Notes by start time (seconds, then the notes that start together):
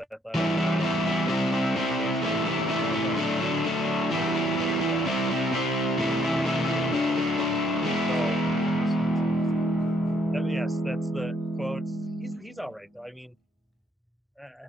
0.34 E3 G3 B3 E4
0.57 G3 B3 E4
0.80 E3 G3 B3 E4
1.05 G3 B3 E4
1.28 C3 G3 C4 E4
1.52 G3 C4 E4
1.75 C3 G3 C4 E4
2.22 C3 E3 A3 E4
2.45 E3 A3 E4
2.69 C3 E3 A3 E4
2.92 E3 A3 E4
3.16 D3 F#3 A3 D4
3.40 F#3 A3 D4
3.64 D3 F#3 A3 D4
4.11 E3 G3 B3 E4
4.33 G3 B3 E4
4.57 E3 G3 B3 E4
4.80 G3 B3 E4
5.05 C3 G3 C4 E4
5.30 G3 C4 E4
5.52 C3 G3 C4 E4
5.98 C3 E3 A3 E4
6.22 E3 A3 E4
6.45 C3 E3 A3 E4
6.68 E3 A3 E4
6.92 D3 F#3 A3 D4
7.16 F#3 A3 D4
7.37 D3 F#3 A3 D4
7.83 E3 G#3 B3 E4